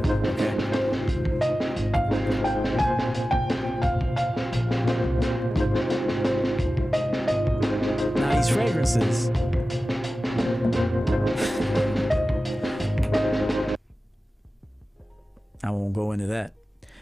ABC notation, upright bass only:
X:1
M:4/4
L:1/16
Q:1/4=87
K:Ab
V:1 name="Upright bass" clef=bass
A,,, z2 A,,,3 E,, z3 A,,,6 | B,,, z2 B,,,3 F,,, z3 B,,,3 C,, z2 | A,,, z2 A,,,3 E,, z3 A,,,6 | B,,, z2 B,,,3 F,,, z6 z F,,,2 |
A,,, z2 A,,,3 E,, z3 A,,,6 |]